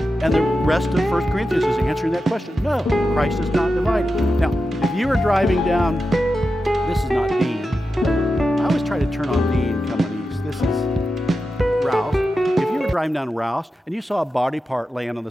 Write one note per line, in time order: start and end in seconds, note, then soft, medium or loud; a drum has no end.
0.00 0.26 A#1 medium
0.00 0.26 A#3 medium
0.00 0.28 C#4 medium
0.00 0.29 E4 medium
0.00 0.18 G4 medium
0.00 0.31 G4 medium
0.00 snare soft
0.20 ride medium
0.28 2.84 A3 medium
0.28 2.85 C#4 medium
0.28 kick loud
0.32 2.10 B1 loud
0.32 2.86 D4 medium
0.32 2.88 F#4 medium
0.32 0.98 A4 loud
0.32 ride medium
0.64 kick medium
0.85 ride medium
0.97 1.47 G#4 medium
0.97 snare loud
0.97 hi-hat pedal soft
0.97 ride medium
1.28 kick medium
1.51 1.62 F#4 medium
1.51 ride medium
1.61 2.55 A4 medium
1.61 ride medium
1.81 kick medium
2.14 snare soft
2.14 ride medium
2.26 snare loud
2.26 hi-hat pedal soft
2.26 ride medium
2.57 2.83 F#1 medium
2.57 kick medium
2.79 ride medium
2.85 4.14 A#3 medium
2.85 4.15 B3 medium
2.90 4.15 G#1 medium
2.90 4.18 F#3 medium
2.90 4.17 D#4 medium
2.90 3.51 G#4 loud
2.90 kick loud
2.90 ride medium
3.22 kick medium
3.43 ride medium
3.54 3.87 F#4 medium
3.54 snare loud
3.54 hi-hat pedal soft
3.54 ride medium
3.86 5.12 F4 medium
3.86 kick medium
4.08 ride medium
4.14 5.43 G#3 medium
4.14 5.44 B3 medium
4.18 4.45 C#2 loud
4.18 5.45 D4 medium
4.18 4.29 E4 medium
4.18 ride medium
4.28 5.50 F4 medium
4.39 kick medium
4.52 4.78 B1 medium
4.52 kick medium
4.71 snare soft
4.71 ride medium
4.82 5.12 G#5 medium
4.82 snare loud
4.82 hi-hat pedal soft
4.82 ride medium
5.04 5.16 B1 medium
5.15 5.41 F1 medium
5.15 5.45 F5 medium
5.15 kick loud
5.15 snare soft
5.36 ride medium
5.43 7.99 A3 medium
5.43 8.01 C#4 medium
5.43 kick loud
5.43 crash medium
5.47 7.26 F#1 medium
5.47 8.02 E4 medium
5.47 5.58 G4 medium
5.57 8.07 G#5 medium
5.80 kick medium
6.00 ride medium
6.12 6.34 B4 loud
6.12 snare loud
6.12 hi-hat pedal soft
6.12 ride medium
6.34 6.66 A4 medium
6.43 kick medium
6.65 7.06 G#4 medium
6.65 ride medium
6.75 ride medium
6.96 kick medium
7.10 7.31 G4 loud
7.29 7.43 F#4 medium
7.29 snare soft
7.29 ride medium
7.41 7.63 D#4 medium
7.41 snare loud
7.41 hi-hat pedal soft
7.41 ride medium
7.63 7.96 E4 medium
7.72 7.99 A1 medium
7.72 kick medium
7.94 8.01 F#4 medium
7.94 ride medium
8.02 9.30 B1 loud
8.02 9.30 A3 medium
8.02 9.31 C#5 medium
8.02 kick loud
8.02 ride medium
8.07 9.33 D4 medium
8.07 8.40 E4 medium
8.07 8.16 E4 medium
8.16 9.37 F#4 medium
8.38 9.96 D4 medium
8.38 kick medium
8.58 ride medium
8.70 snare loud
8.70 hi-hat pedal medium
8.70 ride medium
9.01 kick medium
9.23 ride medium
9.30 9.86 E2 medium
9.30 10.59 G#3 medium
9.30 10.60 C4 medium
9.30 ride medium
9.36 10.62 D4 medium
9.36 10.63 G4 medium
9.55 kick medium
9.87 snare soft
9.87 ride medium
9.99 snare loud
9.99 hi-hat pedal soft
9.99 ride medium
10.31 10.57 G1 medium
10.52 ride medium
10.60 12.42 A1 loud
10.60 12.93 B3 medium
10.60 12.93 C#4 medium
10.60 kick loud
10.64 12.93 E4 medium
10.64 12.93 F#4 medium
10.64 ride medium
10.96 kick medium
11.17 ride medium
11.28 snare loud
11.28 hi-hat pedal medium
11.28 ride medium
11.59 11.93 B4 medium
11.59 kick medium
11.82 ride medium
11.92 11.99 A4 medium
11.92 ride medium
12.13 12.36 G4 medium
12.13 kick medium
12.37 12.58 F#4 medium
12.45 snare soft
12.45 ride medium
12.57 12.80 A4 loud
12.57 snare loud
12.57 hi-hat pedal soft
12.57 ride medium
12.81 12.93 C#5 medium
12.89 12.93 F#1 loud
12.89 kick medium
12.89 snare soft